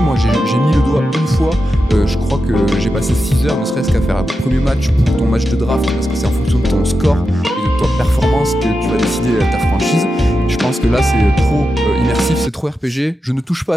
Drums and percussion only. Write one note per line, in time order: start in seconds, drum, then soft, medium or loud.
0.16 kick medium
0.32 closed hi-hat medium
0.32 high conga medium
0.73 kick medium
0.73 closed hi-hat medium
0.73 high conga medium
0.95 high conga medium
1.12 cross-stick loud
1.12 closed hi-hat medium
1.12 muted conga soft
1.34 kick medium
1.34 muted conga soft
1.52 closed hi-hat medium
1.74 kick medium
1.90 kick loud
1.90 closed hi-hat medium
1.90 low conga medium
2.13 muted conga soft
2.30 closed hi-hat medium
2.56 cross-stick soft
2.68 closed hi-hat medium
2.68 muted conga soft
2.72 cross-stick loud
2.95 cross-stick soft
3.09 kick medium
3.09 cross-stick soft
3.09 closed hi-hat medium
3.09 high conga medium
3.09 low conga medium
3.32 kick medium
3.47 closed hi-hat medium
3.47 muted conga soft
3.47 high conga medium
3.88 kick medium
3.88 closed hi-hat medium
3.88 high conga medium
4.10 high conga medium
4.27 cross-stick loud
4.27 closed hi-hat medium
4.27 muted conga soft
4.67 closed hi-hat medium
4.89 kick medium
5.06 kick loud
5.06 closed hi-hat medium
5.06 muted conga soft
5.06 low conga medium
5.46 closed hi-hat medium
5.72 cross-stick soft
5.84 closed hi-hat medium
5.84 muted conga soft
5.88 cross-stick loud
6.08 cross-stick soft
6.08 muted conga soft
6.25 kick medium
6.25 closed hi-hat medium
6.25 high conga medium
6.25 low conga medium
6.48 kick medium
6.63 closed hi-hat medium
6.63 muted conga soft
6.63 high conga medium
7.03 kick medium
7.03 closed hi-hat medium
7.03 high conga medium
7.25 high conga medium
7.45 cross-stick loud
7.45 closed hi-hat medium
7.65 kick medium
7.65 muted conga soft
7.81 open hi-hat soft
7.81 low conga medium
8.05 kick medium
8.05 cross-stick soft
8.22 kick loud
8.22 closed hi-hat medium
8.22 muted conga soft
8.22 low conga medium
8.61 closed hi-hat medium
8.87 snare soft
8.99 finger snap medium
8.99 closed hi-hat medium
8.99 muted conga soft
9.03 snare medium
9.24 snare soft
9.24 muted conga soft
9.40 kick medium
9.40 snare soft
9.40 closed hi-hat medium
9.40 high conga medium
9.40 low conga medium
9.63 kick medium
9.79 closed hi-hat medium
9.79 muted conga soft
9.79 high conga medium
10.19 kick medium
10.19 closed hi-hat medium
10.19 high conga medium
10.42 high conga medium
10.59 finger snap medium
10.59 snare loud
10.59 closed hi-hat medium
10.82 muted conga soft
10.98 closed hi-hat medium
11.20 kick medium
11.37 kick loud
11.37 closed hi-hat medium
11.37 muted conga soft
11.37 low conga medium
11.60 muted conga soft
11.77 closed hi-hat medium
12.03 snare soft
12.15 finger snap medium
12.15 closed hi-hat medium
12.19 snare loud
12.42 snare soft